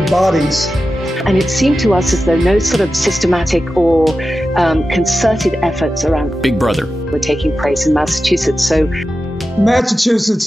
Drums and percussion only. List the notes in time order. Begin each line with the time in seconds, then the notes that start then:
0.07 snare, tambourine
0.40 tambourine
0.74 kick, floor tom, tambourine
1.08 tambourine
1.24 floor tom
1.41 snare, tambourine
1.74 floor tom
1.91 floor tom
2.07 kick, tambourine
2.40 kick, tambourine
2.58 floor tom
2.74 snare, tambourine
3.07 tambourine
3.24 floor tom
3.40 kick, floor tom
3.90 floor tom
4.07 snare
4.40 floor tom
4.74 kick, floor tom
5.24 floor tom
5.41 snare
6.08 kick, floor tom
6.58 floor tom
6.74 snare
7.07 floor tom
7.41 kick, floor tom
7.91 floor tom
8.08 snare
8.74 kick, floor tom
9.24 floor tom
9.40 snare
9.74 floor tom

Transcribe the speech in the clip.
bodies. And it seemed to us as though no sort of systematic or um, concerted efforts around Big Brother were taking place in Massachusetts. So, Massachusetts